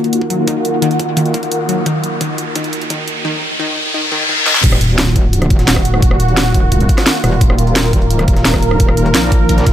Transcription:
Already playing: D#3 A#3 F4 F#4, riser
0.04 closed hi-hat
0.13 closed hi-hat
0.21 kick
0.30 F#3, closed hi-hat
0.47 D#3, kick, closed hi-hat
0.65 closed hi-hat
0.82 D#3, closed hi-hat
0.91 closed hi-hat
0.99 kick, closed hi-hat
1.17 D#3, kick, closed hi-hat
1.26 closed hi-hat
1.34 A#3, kick, closed hi-hat
1.43 closed hi-hat
1.52 closed hi-hat
1.69 F#3, closed hi-hat
1.86 D#3, kick, closed hi-hat
2.04 closed hi-hat
2.21 D#3, kick, closed hi-hat
2.38 closed hi-hat
2.56 D#3, kick, closed hi-hat
2.64 closed hi-hat
2.73 closed hi-hat
2.82 closed hi-hat
2.90 D#3, kick, closed hi-hat
3.08 closed hi-hat
3.25 D#3
3.60 D#3
3.94 D#3, reverse cymbal
4.12 D#3
4.29 D#3
4.46 D#3, snare
4.55 snare
4.64 D#1 D#3 A#3 F4 F#4, kick, closed hi-hat, crash, sub drop
4.72 cross-stick
4.81 closed hi-hat
4.90 closed hi-hat
4.98 snare, closed hi-hat
5.07 snare
5.16 kick, closed hi-hat
5.33 closed hi-hat
5.42 cross-stick, closed hi-hat
5.50 D#1, kick, closed hi-hat
5.59 snare, closed hi-hat
5.68 D#1, snare, closed hi-hat
5.76 kick, cross-stick, snare
5.85 closed hi-hat
5.94 cross-stick
6.02 D#1, kick, closed hi-hat
6.11 cross-stick
6.20 closed hi-hat
6.28 closed hi-hat
6.37 snare, closed hi-hat
6.46 closed hi-hat
6.54 kick, closed hi-hat
6.72 kick, closed hi-hat
6.80 closed hi-hat
6.89 kick, closed hi-hat
6.98 cross-stick, snare, closed hi-hat
7.06 snare, closed hi-hat
7.15 closed hi-hat
7.24 D#1, cross-stick, closed hi-hat, open hi-hat
7.41 D#1 A#4, kick, closed hi-hat
7.50 cross-stick
7.58 closed hi-hat
7.67 closed hi-hat
7.76 snare, closed hi-hat
7.84 snare
7.93 kick, closed hi-hat
8.01 D1, closed hi-hat
8.10 closed hi-hat
8.19 cross-stick, closed hi-hat
8.28 D#1, kick, closed hi-hat
8.36 snare, closed hi-hat
8.45 D#1, snare, closed hi-hat
8.54 kick, cross-stick, snare
8.62 closed hi-hat
8.71 cross-stick
8.80 D#1, kick, closed hi-hat
8.89 cross-stick
8.97 D#1, closed hi-hat
9.06 closed hi-hat
9.14 A#1, snare, closed hi-hat
9.23 closed hi-hat
9.32 kick, closed hi-hat
9.49 kick, closed hi-hat
9.58 snare, closed hi-hat
9.66 D#1, kick, snare, closed hi-hat

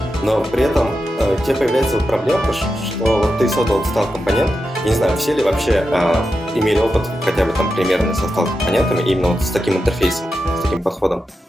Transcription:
Already playing: A2 E5 F5
0.00 A4 C5
0.14 E3 B3 D4 G#4 B4 E5, kick, cross-stick, ride
0.44 E4, muted cavaquinho stroke, cross-stick, ride
0.56 E3 B3 D4 E5, kick, ride
0.61 G#4 B4
0.76 B2 E3 D4 G#4 B4 E5, kick, cross-stick, ride
0.92 B3 D4 G#4 B4 E5
1.06 D4 G#4 B4 E5, ride
1.18 B2 B4 E5, kick, cross-stick, ride
1.23 G#4
1.38 E3 B3 D4 G#4 B4 E5, kick, ride
1.54 G#4 B4 E5, cross-stick
1.68 A4, muted cavaquinho stroke, ride
1.80 E3 B3 B4 E5, kick, cross-stick, ride
1.84 D4 G#4 B4
2.00 B2, kick, ride
2.16 G#4 B4 E5
2.29 B3 D4 G#4 B4 D5 E5, cross-stick, ride
2.42 E3 E5, kick, ride
2.46 G#4 B4
2.61 A2 G3 C4 E4 G4 C5 E5 A5, kick, cross-stick, ride
2.79 G3 C4 E4
2.91 G3 C4 E4, muted cavaquinho stroke, cross-stick, ride
3.03 A3 D5 E5 A5, kick, ride
3.08 C5
3.23 A2 E3 G4 C5 E5 A5, kick, cross-stick, ride
3.39 G3 C4 E4 C5 E5 A5
3.52 G4 C5 E5 A5, ride
3.65 E3 A5, kick, cross-stick, ride
3.70 C5 E5
3.84 A2 F3 C4 F4 A4 C5 F5, kick, ride
4.01 A4 C5 F5, cross-stick
4.15 F3 C4 F4, muted cavaquinho stroke, ride
4.27 A2 B4 F5, kick, cross-stick, ride
4.31 A4 C5
4.47 A2 C3 F3 C4 F4, kick, ride
4.64 A4 C5 F5
4.75 F3 C4 F4 A4 C5 F5, cross-stick, ride
4.89 C3 C5 F5, kick, ride
4.93 A4
5.08 D3 C4 D4 F4 A4 C5 F5, kick, cross-stick, ride
5.39 G4, muted cavaquinho stroke, cross-stick, ride
5.50 D3 C4 C5 F5, kick, ride
5.54 F4 A4
5.70 A2 D3 D4 A4 C5 F5, kick, cross-stick, ride
5.86 C4 F4 A4 C5 F5
6.00 D4 A4 B4 C5 F5, ride
6.12 A2 A4 C5 F5, kick, cross-stick, ride
6.31 E3 B3 D4 G#4 B4 E5, kick, ride
6.47 G#4 B4 E5, cross-stick
6.61 A4, muted cavaquinho stroke, ride
6.74 E3 G#4 B4 E5, kick, cross-stick, ride
6.78 B3 D4 G#4
6.94 B2, kick, ride
7.09 B3 D4 G#4 B4 E5
7.22 D4 G#4 B4 D5 E5, cross-stick, ride
7.36 E3 G#4 E5, kick, ride
7.55 A2 G3 C4 E4 G4 C5 E5 A5, kick, cross-stick, ride
7.71 D5
7.84 D5, cross-stick, ride
7.98 G3 A3 C4 E4 E5 A5, kick, ride
8.02 C5
8.18 A2 E3 G4 C5 E5 A5, kick, cross-stick, ride
8.34 G3 C4 E4 C5 E5 A5
8.46 G4 C5 E5 A5, ride
8.60 A2 D#5 A5, kick, cross-stick, ride
8.64 C5 E5
8.79 B2 F#3 A3 D#4 A4 B4 D#5, kick, ride
8.96 A4 B4 D#5, cross-stick
9.10 muted cavaquinho stroke, ride
9.21 B2 F#3 A3 D#4 D#5, kick, cross-stick, ride
9.26 A4 B4
9.41 F#2 F#3, kick, ride
9.58 A4 B4 D#5
9.71 F#3 A3 D#4 A4 B4 D#5, cross-stick, ride
9.83 B2 B4 D#5, kick, ride
9.88 A4
10.02 E3 B3 E4 G#4 B4 E5, kick, cross-stick, ride
10.32 D5, muted cavaquinho stroke, cross-stick, ride
10.45 E3 B4 E5, kick, ride
10.49 B3 E4 G#4
10.64 B2 E3 E4 G#4 B4 E5, kick, cross-stick, ride

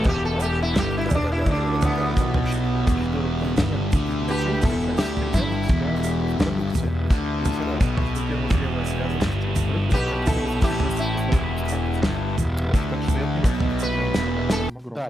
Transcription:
Already playing: E4 G4 B4 E5
0.04 E1 E2, kick, floor tom, shaker
0.09 G4
0.25 A4
0.40 G4, shaker
0.62 E4
0.75 G1 G2 G4, snare, floor tom, shaker
0.98 E4
1.10 E1 E2, floor tom, shaker
1.15 D4
1.32 E4
1.46 D2 D3, kick, shaker
1.51 D4
1.81 B3, floor tom, shaker
2.16 B1 B2, kick, shaker
2.34 floor tom
2.52 shaker
2.86 E1 E2, kick, floor tom, shaker
3.40 shaker
3.57 G1 G2, snare, floor tom, shaker
3.92 D2 D3, kick, floor tom, shaker
4.10 shaker
4.28 G4 B4, shaker
4.62 E1 E2 E4 A4, kick, floor tom, mid tom, shaker
4.80 shaker
4.97 D2 D3 E4 G4, snare, shaker
5.17 floor tom
5.33 G1 G2 E4, kick, mid tom, shaker
5.51 shaker
5.68 E1 E2, kick, floor tom, shaker
6.03 shaker
6.38 G1 G2, snare, floor tom, shaker
6.74 E1 E2, floor tom, shaker
7.09 D2 D3, kick, shaker
7.45 floor tom, shaker
7.80 B1 B2, kick, shaker
7.97 floor tom
8.15 shaker
8.50 E1 E2, kick, floor tom, shaker
8.86 shaker
9.21 G1 G2, snare, floor tom, shaker
9.56 floor tom, shaker
9.90 B1 B2 G4, kick, shaker
9.94 B4
10.26 E4 A4, floor tom, shaker
10.61 A1 A2 E4 G4, kick, shaker
10.80 floor tom
10.96 E4, shaker
11.32 E1 E2, kick, floor tom, shaker
11.68 shaker
12.02 G1 G2, snare, floor tom, shaker
12.38 E1 E2, floor tom, shaker
12.73 D2 D3, kick, shaker
13.08 floor tom, shaker
13.44 B1 B2, kick, shaker
13.60 floor tom
13.79 B4, shaker
14.14 E1 E2, snare, shaker
14.50 A4, snare, shaker

